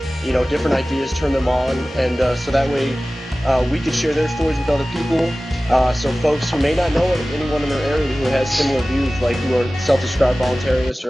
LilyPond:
<<
  \new Staff \with { instrumentName = "Lead electric guitar" } { \time 4/4 \key bes \dorian \tempo 4 = 110 bes'8 g'16 bes'4.~ bes'16 bes'4.~ | bes'4. r2 aes''8~ | aes''8 bes''8 aes''16 f''16 f''4 r4. | \key aes \mixolydian r4. <ees' ees''>4 <f' f''>8 <aes' aes''>8 <aes' aes''>8 |
<ges' ges''>2 r2 | }
  \new Staff \with { instrumentName = "Steel-string acoustic guitar" } { \time 4/4 \key bes \dorian <ees bes des' g' bes'>8 <bes des' g' bes'>16 <des' g' bes'>16 <ees bes des' g' bes'>8 <bes des' g' bes'>16 <des' g' bes'>8 <des' g' bes'>16 <bes des' g' bes'>16 <des' g' bes'>16 <ees bes des' g' bes'>16 <des' g' bes'>16 <bes des' g' bes'>8 | r1 | r1 | \key aes \mixolydian r1 |
r1 | }
  \new Staff \with { instrumentName = "Distorted electric guitar" } { \time 4/4 \key bes \dorian <ees g bes ees'>8 <ees g bes ees'>8 <ees g bes ees'>8 <ees g bes ees'>8 <ees g bes ees'>8 <ees g bes ees'>8 <ees g bes ees'>8 <ees g bes ees'>8 | <bes, f bes des'>8 <bes, f bes des'>8 <bes, f bes des'>8 <bes, f bes des'>8 <bes, f bes des'>8 <bes, f bes des'>8 <bes, f bes des'>8 <bes, f bes des'>8 | <bes, f bes des'>8 <bes, f bes des'>8 <bes, f bes des'>8 <bes, f bes des'>8 <bes, f bes des'>8 <bes, f bes des'>8 <bes, f bes des'>8 <bes, f bes des'>8 | \key aes \mixolydian <aes, ees aes c' ees' aes'>8. <aes c' ees' aes'>16 <aes, ees aes c' ees' aes'>16 <aes c' ees' aes'>8 <aes c' ees' aes'>8 <aes c' ees' aes'>16 <aes c' ees' aes'>8 <aes, ees aes c' ees' aes'>16 <aes c' ees' aes'>16 <aes c' ees' aes'>16 <aes c' ees' aes'>16 |
<ges aes des' ges'>8. <aes des' ges'>16 <ges aes des' ges'>16 <aes des' ges'>8 <aes des' ges'>8 <aes des' ges'>16 <ges aes des' ges'>8 <ges aes des' ges'>16 <aes des' ges'>16 <des f aes des' f'>16 <aes des' f'>16 | }
  \new Staff \with { instrumentName = "Overdriven electric guitar" } { \clef bass \time 4/4 \key bes \dorian r1 | <bes, f bes>8 <bes, f bes>8 <bes, f bes>8 <bes, f bes>8 <bes, f bes>8 <bes, f bes>8 <bes, f bes>8 <bes, f bes>8 | <bes, f bes>8 <bes, f bes>8 <bes, f bes>8 <bes, f bes>8 <bes, f bes>8 <bes, f bes>8 <bes, f bes>8 <bes, f bes>8 | \key aes \mixolydian <aes, ees aes c' ees'>16 <aes c' ees'>16 <ees aes c' ees'>16 <aes c' ees'>16 <aes, ees aes c' ees'>8 <ees aes c' ees'>16 <aes c' ees'>8. <ees aes c' ees'>16 <aes c' ees'>16 <aes, ees aes c' ees'>8 <ees aes c' ees'>16 <aes c' ees'>16 |
<ges aes des' ges'>16 <aes des' ges'>16 <ges aes des' ges'>16 <aes des' ges'>16 <ges aes des' ges'>8 <ges aes des' ges'>16 <aes des' ges'>8. <ges aes des' ges'>16 <aes des' ges'>16 <ges aes des' ges'>8 <des f aes des' f'>16 <aes des' f'>16 | }
  \new Staff \with { instrumentName = "Picked electric bass" } { \clef bass \time 4/4 \key bes \dorian ees,8 ees,8 ees,4 ees,8 ees,8 ees,8 ees,8 | bes,,8 bes,,8 bes,,4 bes,,8 bes,,8 bes,,8 bes,,8 | bes,,8 bes,,8 bes,,4 bes,,8 bes,,8 bes,,8 bes,,8 | \key aes \mixolydian aes,,8 aes,,8 aes,,8 aes,,8 aes,,8 aes,,8 aes,,8 aes,,8 |
ges,,8 ges,,8 ges,,8 ges,,8 ges,,8 bes,,8 ges,,8 des,8 | }
  \new DrumStaff \with { instrumentName = "Drums" } \drummode { \time 4/4 hho8 bd8 <hho sn>8 sn8 <hho bd>8 bd8 <hho sn>4 | <hho bd>8 bd8 <hho sn>4 <hho bd>8 bd8 <hho sn>4 | <hho bd>8 bd8 <hho sn>8 sn8 <hho bd>8 bd8 <hho sn>4 | <cymc bd>8 bd16 sn16 <cymc sn>4 cymc8 bd8 <cymc sn>4 |
<cymc bd>8 bd16 sn16 <cymc sn>4 cymc8 bd8 <cymc sn>8 bd8 | }
>>